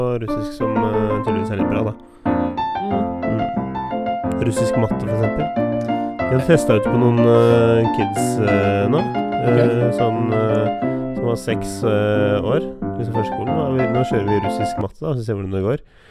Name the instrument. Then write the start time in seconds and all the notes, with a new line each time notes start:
upright piano
0.28 D4 D5 D6
0.60 C4 C5 C6
0.75 A#3 A#4 A#5
0.93 A3 A4 A5
1.10 C4 C5 C6
1.27 A3 A4 A5
1.59 F2 A#3 D4 F4
2.25 F2 A#3 D4 F4
2.57 A5
2.75 G5
2.91 F2 A3 F5
3.23 A3 C4 F4 E5
3.39 F5
3.56 C2
3.75 A5
3.91 A3 C4 F4 F5
4.06 F5
4.23 F2 A3
4.56 A3 C4 F4 C5
4.73 E5
4.90 C2
5.07 D5
5.23 A3 C4 F4 E5
5.40 F5
5.56 A#2 D4 D5
5.72 D5
5.88 A#3 D4 F4 F5
6.19 F2 E5
6.52 A#3 D4 F4 D5
6.70 C5
6.85 A#2 D4 A#4
7.17 A#3 D4 F4 D5
7.34 C5
7.50 F2 D5
7.84 A#3 D4 F4 A5
8.00 G5
8.16 B2 D4 F5
8.47 G#3 D4 F4 E5
8.63 F5
8.81 B2
8.98 G#5
9.14 G#3 D4 F4 F5
9.32 F5
9.47 B2 D4 E5
9.81 G#3 D4 F4 D5
9.98 F5
10.16 B2
10.32 E5
10.49 G#3 D4 F4 D5
10.66 F5
10.82 C3 E4 E5
11.16 G3 C4 G4
11.50 G2
11.82 G3 C4 G4
12.15 C3 E4
12.48 G3 C4 G4
12.82 G2
13.14 G3 C4 G4 A5
13.32 G5
13.47 F2 A3 F5
13.79 A3 C4 F4 E5
13.95 F5
14.11 C2
14.28 A5
14.44 A3 C4 F4 F5
14.60 F5
14.77 F2